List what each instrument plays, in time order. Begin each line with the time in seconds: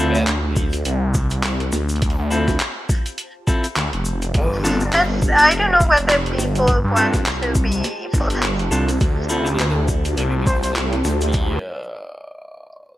Already playing: detuned saw bass D2, clean electric guitar E4 A4, ambient pad G4 C5
0.00 clean electric guitar C4 F4
0.15 ambient pad F4, cabasa
0.27 detuned saw bass D2, clap, closed hi-hat, cabasa
0.56 kick, cabasa
0.73 closed hi-hat, cabasa
0.85 detuned saw bass C2, closed hi-hat, cabasa
0.97 ambient pad A5
1.14 kick, cabasa
1.30 closed hi-hat, cabasa
1.43 clap, closed hi-hat, cabasa
1.60 closed hi-hat
1.72 detuned saw bass D2, snare, cabasa
1.89 closed hi-hat, cabasa
1.96 closed hi-hat
2.02 kick, closed hi-hat, cabasa
2.10 closed hi-hat
2.18 detuned saw bass D2
2.31 clean electric guitar C4 E4 F4 A4, cabasa
2.48 kick, snare, cabasa
2.60 clap, closed hi-hat, cabasa
2.89 kick, cabasa
3.06 closed hi-hat, cabasa
3.18 closed hi-hat, cabasa
3.47 clean electric guitar C4 E4 F4 A4, kick, cabasa
3.64 closed hi-hat, cabasa
3.76 detuned saw bass D2, clap, closed hi-hat, cabasa
3.93 detuned saw bass F1, closed hi-hat
4.05 cabasa
4.22 closed hi-hat, cabasa
4.34 detuned saw bass G1, kick, closed hi-hat, cabasa
4.64 clean electric guitar C4 D4 F4 A4, cabasa
4.80 cabasa
4.93 detuned saw bass G1, clap, closed hi-hat, cabasa
5.22 kick, cabasa
5.38 closed hi-hat, cabasa
5.51 detuned saw bass F1, closed hi-hat, cabasa
5.80 kick, cabasa
5.97 closed hi-hat, cabasa
6.09 clap, closed hi-hat, cabasa
6.26 closed hi-hat
6.38 detuned saw bass G1, snare, cabasa
6.55 closed hi-hat, cabasa
6.68 kick, closed hi-hat, cabasa
6.84 detuned saw bass G2
6.96 clean electric guitar C4 D4 F4 A4, cabasa
7.14 kick, snare, cabasa
7.26 detuned saw bass C2, clap, closed hi-hat, cabasa
7.43 closed hi-hat
7.55 kick, cabasa
7.72 closed hi-hat, cabasa
7.84 snare, closed hi-hat, cabasa
8.14 detuned saw bass G1, kick, cabasa
8.30 closed hi-hat, cabasa
8.43 clap, closed hi-hat, cabasa
8.59 closed hi-hat
8.71 detuned saw bass C2, clean electric guitar C4 D4 F4 A4, cabasa
8.89 closed hi-hat, cabasa
9.00 detuned saw bass D2, kick, closed hi-hat, cabasa
9.29 clean electric guitar C4 E4 F4 A4, cabasa
9.46 cabasa
9.59 detuned saw bass D2, clap, closed hi-hat, cabasa
9.88 kick, cabasa
10.05 closed hi-hat, cabasa
10.17 detuned saw bass C2, closed hi-hat, cabasa
10.46 trumpet C5, kick, cabasa
10.63 trumpet C5, closed hi-hat, cabasa
10.76 clap, closed hi-hat, cabasa
10.93 closed hi-hat
11.04 detuned saw bass D2, snare, cabasa
11.21 closed hi-hat, cabasa
11.33 kick, closed hi-hat, cabasa
11.50 detuned saw bass D2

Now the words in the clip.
bad police. Oh, that's I don't know whether people want to be police. me neither. Maybe because they want to be uh,